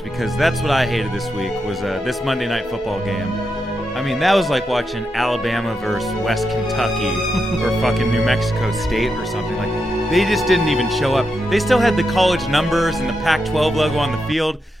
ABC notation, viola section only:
X:1
M:3/4
L:1/8
Q:1/4=64
K:E
V:1 name="Viola section"
G2 B A G A | B2 c B G c | B A G F A2 | B F4- F |
G B c B A c |]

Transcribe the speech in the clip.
because that's what I hated this week was uh, this Monday night football game. I mean, that was like watching Alabama versus West Kentucky or fucking New Mexico State or something. Like they just didn't even show up. They still had the college numbers and the Pac-12 logo on the field